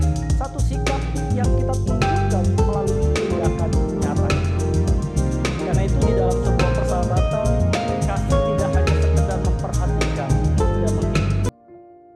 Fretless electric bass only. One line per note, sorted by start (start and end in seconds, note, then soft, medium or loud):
0.00 0.16 D#2 medium
0.16 0.28 A#1 medium
0.59 1.32 A#1 medium
1.30 1.42 G#2 medium
1.44 1.83 G1 loud
1.87 1.99 G1 medium
2.01 2.46 G1 loud
2.44 2.56 G2 medium
2.87 2.99 G1 medium
3.01 3.13 D2 medium
3.58 3.70 F1 medium
4.17 4.28 F1 medium
4.30 4.75 F1 loud
4.73 4.85 F2 medium
5.16 5.55 C2 medium
5.73 5.85 A#1 medium
5.88 5.99 A#1 loud
6.02 6.41 A#1 loud
6.45 6.56 A#1 medium
6.59 7.03 A#1 loud
7.02 7.13 A#2 medium
7.44 7.56 A#1 medium
7.59 7.70 F2 medium
8.17 8.28 G#1 medium
8.74 8.85 D#2 medium
8.87 9.30 D#2 medium
9.30 9.42 A#1 medium
9.72 10.12 A#1 medium
10.30 10.42 A#1 medium
10.44 10.56 D#2 medium
10.58 10.98 G1 loud
11.02 11.13 G1 medium
11.15 11.49 G1 medium